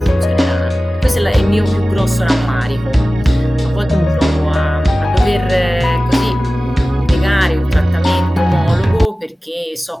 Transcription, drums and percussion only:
0.06 kick, closed hi-hat
0.38 snare, closed hi-hat
0.70 closed hi-hat
1.02 kick, closed hi-hat
1.33 kick, closed hi-hat, tambourine
1.65 closed hi-hat, tambourine
1.98 closed hi-hat
2.28 snare, closed hi-hat, tambourine
2.61 closed hi-hat
2.93 kick, closed hi-hat, tambourine
3.26 kick, closed hi-hat, tambourine
3.58 closed hi-hat, tambourine
3.89 closed hi-hat
4.21 snare, closed hi-hat, tambourine
4.53 closed hi-hat
4.85 kick, closed hi-hat, tambourine
5.17 kick, closed hi-hat, tambourine
5.50 closed hi-hat, tambourine
5.81 closed hi-hat
6.12 snare, closed hi-hat, tambourine
6.45 closed hi-hat
6.76 kick, closed hi-hat, tambourine
7.09 kick, closed hi-hat, tambourine
7.41 closed hi-hat, tambourine
7.72 kick, closed hi-hat
8.04 snare, tambourine
8.36 high tom
8.52 mid tom
8.68 mid tom, tambourine
8.84 floor tom
9.00 kick, closed hi-hat, tambourine

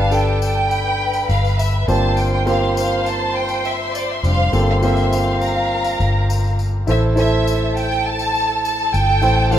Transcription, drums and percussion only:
0.12 tambourine
0.42 tambourine
0.71 tambourine
1.13 tambourine
1.30 tambourine
1.45 tambourine
1.59 tambourine
1.88 tambourine
2.17 tambourine
2.47 tambourine
2.77 tambourine
3.06 tambourine
3.49 tambourine
3.65 tambourine
3.95 tambourine
4.24 tambourine
4.53 tambourine
4.83 tambourine
4.97 tambourine
5.13 tambourine
5.41 tambourine
5.84 tambourine
6.00 tambourine
6.30 tambourine
6.44 tambourine
6.59 tambourine
6.88 tambourine
7.17 tambourine
7.47 tambourine
7.77 tambourine
7.92 tambourine
8.19 tambourine
8.35 tambourine
8.65 tambourine
8.79 tambourine
8.94 tambourine
9.22 tambourine
9.52 tambourine

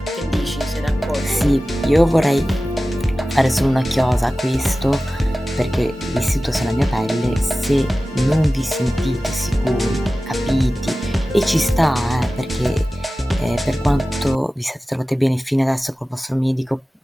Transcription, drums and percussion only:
0.06 open hi-hat, cowbell
0.21 closed hi-hat
0.33 kick, snare, closed hi-hat
0.61 open hi-hat, cowbell
0.75 closed hi-hat
0.87 kick, closed hi-hat
1.02 closed hi-hat, cowbell
1.14 open hi-hat
1.29 closed hi-hat
1.41 kick, snare, closed hi-hat, cowbell
1.69 open hi-hat
1.83 closed hi-hat, cowbell
1.96 kick, closed hi-hat
2.11 closed hi-hat
2.22 snare, open hi-hat, cowbell
2.38 closed hi-hat
2.49 kick, snare, closed hi-hat
2.77 open hi-hat, cowbell
2.92 closed hi-hat
3.04 kick, closed hi-hat
3.19 closed hi-hat, cowbell
3.31 open hi-hat
3.46 closed hi-hat
3.57 kick, snare, closed hi-hat, cowbell
3.85 open hi-hat
3.99 closed hi-hat, cowbell
4.12 kick, closed hi-hat
4.27 closed hi-hat
4.39 open hi-hat, cowbell
4.54 closed hi-hat
4.65 kick, snare, closed hi-hat
4.93 open hi-hat, cowbell
5.08 closed hi-hat
5.20 kick, closed hi-hat
5.35 closed hi-hat, cowbell
5.47 open hi-hat
5.62 closed hi-hat
5.73 kick, snare, closed hi-hat, cowbell
6.01 open hi-hat
6.16 closed hi-hat, cowbell
6.28 kick, closed hi-hat
6.43 closed hi-hat
6.55 snare, open hi-hat, cowbell
6.70 closed hi-hat
6.82 kick, snare, closed hi-hat
6.97 closed hi-hat
7.09 open hi-hat, cowbell
7.24 closed hi-hat
7.36 kick, closed hi-hat, cabasa
7.51 closed hi-hat, cowbell, cabasa
7.63 open hi-hat, cabasa
7.78 closed hi-hat, cabasa
7.90 kick, snare, closed hi-hat, cowbell, cabasa
8.05 cabasa
8.17 open hi-hat, cabasa
8.32 closed hi-hat, cowbell, cabasa
8.44 kick, closed hi-hat, cabasa
8.59 closed hi-hat, cabasa
8.71 open hi-hat, cowbell, cabasa
8.86 closed hi-hat, cabasa
8.98 kick, snare, closed hi-hat, cabasa
9.14 cabasa
9.25 open hi-hat, cowbell, cabasa
9.40 closed hi-hat, cabasa
9.52 kick, closed hi-hat, cabasa
9.67 closed hi-hat, cowbell, cabasa
9.80 open hi-hat, cabasa
9.95 closed hi-hat, cabasa
10.06 kick, snare, closed hi-hat, cowbell, cabasa
10.22 cabasa
10.34 open hi-hat, cabasa
10.48 closed hi-hat, cowbell, cabasa
10.61 kick, closed hi-hat, cabasa
10.76 closed hi-hat, cabasa
10.87 snare, open hi-hat, cowbell, cabasa
11.02 closed hi-hat, cabasa
11.14 kick, snare, closed hi-hat, cabasa
11.30 cabasa
11.42 open hi-hat, cowbell, cabasa
11.56 closed hi-hat, cabasa
11.69 kick, closed hi-hat, cabasa
11.83 closed hi-hat, cowbell, cabasa
11.96 open hi-hat, cabasa
12.11 closed hi-hat, cabasa
12.22 kick, snare, closed hi-hat, cowbell, cabasa
12.38 cabasa
12.50 open hi-hat, cabasa
12.65 closed hi-hat, cowbell, cabasa
12.77 kick, closed hi-hat, cabasa
12.92 closed hi-hat, cabasa
13.04 open hi-hat, cowbell, cabasa
13.19 closed hi-hat, cabasa
13.30 kick, snare, closed hi-hat, cabasa
13.46 cabasa
13.58 open hi-hat, cowbell, cabasa
13.73 closed hi-hat, cabasa
13.85 kick, closed hi-hat, cabasa
14.00 closed hi-hat, cowbell, cabasa
14.12 open hi-hat, cabasa
14.27 closed hi-hat, cabasa

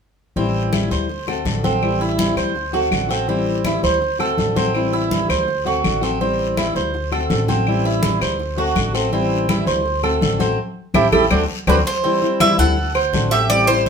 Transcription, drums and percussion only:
0.36 high conga, long guiro
0.54 high conga
0.73 high conga, short guiro, claves
0.91 high conga, short guiro
1.09 high conga, long guiro
1.27 high conga, claves
1.45 high conga, short guiro
1.64 high conga, short guiro
1.82 high conga, long guiro, claves
2.01 high conga
2.19 high conga, short guiro
2.37 short guiro, claves
2.55 high conga, long guiro
2.74 high conga
2.92 high conga, short guiro, claves
3.10 high conga, short guiro
3.28 high conga, long guiro
3.46 high conga
3.65 high conga, short guiro, claves
3.83 high conga, short guiro
4.01 high conga, long guiro
4.20 high conga, claves
4.38 high conga, short guiro
4.56 high conga, short guiro
4.74 high conga, long guiro, claves
4.93 high conga
5.11 high conga, short guiro
5.30 short guiro, claves
5.48 high conga, long guiro
5.66 high conga
5.84 high conga, short guiro, claves
6.03 high conga, short guiro
6.21 high conga, long guiro
6.39 high conga
6.57 high conga, short guiro, claves
6.75 high conga, short guiro
6.94 high conga, long guiro
7.12 high conga, claves
7.30 high conga, short guiro
7.48 high conga, short guiro
7.67 high conga, long guiro, claves
7.85 high conga
8.03 high conga, short guiro
8.21 short guiro, claves
8.39 high conga, long guiro
8.58 high conga
8.76 high conga, short guiro, claves
8.94 high conga, short guiro
9.12 high conga, long guiro
9.31 high conga
9.49 high conga, short guiro, claves
9.67 high conga, short guiro
9.86 high conga, long guiro
10.04 high conga, claves
10.22 high conga, short guiro
10.40 high conga, short guiro
10.94 high conga, long guiro, claves
11.12 high conga, long guiro, claves
11.31 high conga, long guiro, claves
11.67 high conga, long guiro, claves
12.04 high conga, long guiro
12.22 high conga
12.40 high conga, short guiro, claves
12.59 high conga, short guiro
12.77 high conga, long guiro
12.95 high conga, claves
13.13 high conga, short guiro
13.32 high conga, short guiro
13.50 high conga, long guiro, claves
13.68 high conga

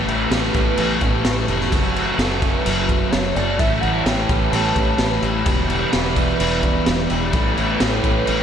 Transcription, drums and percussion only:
0.08 crash
0.31 snare, crash
0.43 snare
0.54 kick, crash
0.77 crash
1.01 kick, crash
1.25 snare, crash
1.48 crash
1.61 snare
1.72 kick, crash
1.96 crash
2.19 snare, crash
2.42 kick, crash
2.66 crash
2.89 kick, crash
3.13 snare, crash
3.36 crash
3.59 kick, crash
3.83 crash
4.06 snare, crash
4.29 kick, crash
4.53 crash
4.76 kick, crash
4.98 snare, crash
5.22 crash
5.46 kick, crash
5.70 crash
5.93 snare, crash
6.16 kick, crash
6.40 crash
6.63 kick, crash
6.86 snare, crash
7.10 crash
7.33 kick, crash
7.57 crash
7.80 snare, crash
8.04 kick, crash
8.27 crash

